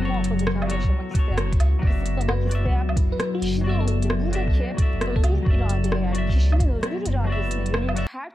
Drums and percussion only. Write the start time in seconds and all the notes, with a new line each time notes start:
0.24 closed hi-hat
0.39 closed hi-hat
0.47 cross-stick
0.62 low woodblock
0.70 closed hi-hat
0.84 kick
1.15 kick, closed hi-hat
1.38 cross-stick, closed hi-hat
1.52 kick, closed hi-hat
1.60 closed hi-hat, low woodblock
1.83 kick
2.06 closed hi-hat
2.21 closed hi-hat
2.29 cross-stick
2.51 closed hi-hat
2.66 kick
2.89 low woodblock
2.96 kick, closed hi-hat
3.20 cross-stick, closed hi-hat
3.42 closed hi-hat
3.88 closed hi-hat
4.02 closed hi-hat
4.10 cross-stick
4.33 closed hi-hat
4.48 kick
4.78 kick, closed hi-hat
5.01 cross-stick, closed hi-hat
5.16 kick
5.24 closed hi-hat, low woodblock
5.46 kick
5.69 closed hi-hat
5.84 closed hi-hat
5.92 cross-stick
6.15 closed hi-hat
6.29 kick
6.52 low woodblock
6.60 kick, closed hi-hat
6.83 cross-stick, closed hi-hat
7.05 closed hi-hat
7.51 closed hi-hat
7.66 closed hi-hat
7.74 cross-stick
7.89 low woodblock
7.97 closed hi-hat